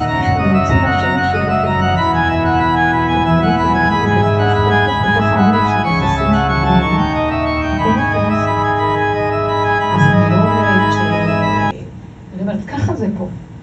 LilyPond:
<<
  \new Staff \with { instrumentName = "Pipe organ" } { \time 4/4 \key gis \minor \tempo 4 = 123 << { ais''8 r2. r8 | b''8 r2. r8 | b''8 r2. r8 | cis'''8 r4. cis'''8 r4. |
b''8 r2. r8 | b''8 r2. r8 | } \\ { \tuplet 3/2 { r8 fis''8 dis''8 e''8 ais''8 fis''8 ais''8 fis''8 dis''8 e''8 ais''8 fis''8 } | \tuplet 3/2 { r8 gis''8 e''8 fis''8 b''8 gis''8 b''8 gis''8 e''8 fis''8 b''8 gis''8 } | \tuplet 3/2 { r8 gis''8 e''8 fis''8 b''8 gis''8 b''8 gis''8 e''8 fis''8 b''8 gis''8 } | \tuplet 3/2 { r8 a''8 e''8 fis''8 cis'''8 a''8 r8 g''8 dis''8 e''8 cis'''8 g''8 } |
\tuplet 3/2 { r8 gis''8 dis''8 e''8 b''8 gis''8 b''8 gis''8 dis''8 e''8 b''8 gis''8 } | \tuplet 3/2 { r8 gis''8 dis''8 e''8 b''8 gis''8 b''8 gis''8 dis''8 e''8 b''8 gis''8 } | } >> }
  \new Staff \with { instrumentName = "Pipe organ" } { \clef bass \time 4/4 \key gis \minor << { fis,2 fis,2 | e,2 b,16 r4. r16 | gis,2 gis,2 | cis,2 dis,2 |
gis,2 dis16 r4. r16 | gis,2 dis16 r4. r16 | } \\ { fis,,2 fis,,2 | e,,1 | gis,,2 gis,,2 | cis,,2 dis,,2 |
gis,,1 | gis,,1 | } >> }
>>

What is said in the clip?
להוציא מהשני שיהיה לו כיף עם עצמו. אתם מבינים את הדבר הזה? בתוך, בתוך, בתוך העומק של יחסים של בני אנוש, הכל אינטרסים. אז אני לא אומרת ש... אני אומרת, ככה זה פה.